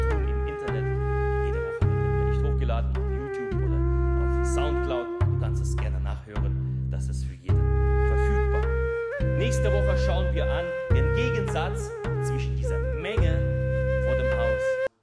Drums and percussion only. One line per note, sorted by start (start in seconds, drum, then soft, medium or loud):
0.11 darbuka tek medium
0.68 darbuka tek medium
1.81 darbuka dum medium
2.39 darbuka ka soft
2.95 darbuka tek medium
3.23 darbuka ka soft
4.08 darbuka ka soft
5.21 darbuka dum medium
5.78 darbuka tek medium
6.36 darbuka tek medium
7.49 darbuka dum medium
8.06 darbuka ka soft
8.63 darbuka tek medium
8.91 darbuka ka soft
9.76 darbuka ka soft
10.90 darbuka dum medium
11.48 darbuka tek medium
12.04 darbuka tek medium
13.17 darbuka dum medium
13.74 darbuka ka soft
14.32 darbuka tek medium
14.61 darbuka ka soft